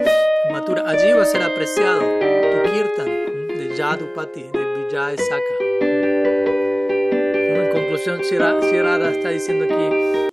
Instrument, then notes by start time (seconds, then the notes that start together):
steel-string acoustic guitar
0.05 C3 D#5
0.49 D#4
0.70 C4
0.93 D5
1.14 D#4
1.34 C3 C5
1.77 G#4
2.00 C4 D#4
2.21 D3 G4
2.43 D#3 A#4
2.64 F3 G#4
3.06 F4
3.27 F4
3.49 F4
3.70 C5
3.90 F3
4.54 F4 G#4
5.17 G2 B4
5.60 G4
5.81 B3 D4
6.03 G4
6.25 B4
6.46 G2 B4
6.89 G4
7.11 B3 D4
7.34 G4
7.55 B4
7.75 C3 C5
8.19 G4
8.39 C4 D#4
8.62 G4
8.84 C5
9.04 C3 C5
9.48 G4
9.69 C4 D#4
9.91 G4
10.14 A#4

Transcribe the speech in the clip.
En Matura, allí va a ser apreciado tu kirtan de Yadupati, de Vijay Saka. ¿No? En conclusión, Shirada está diciendo aquí,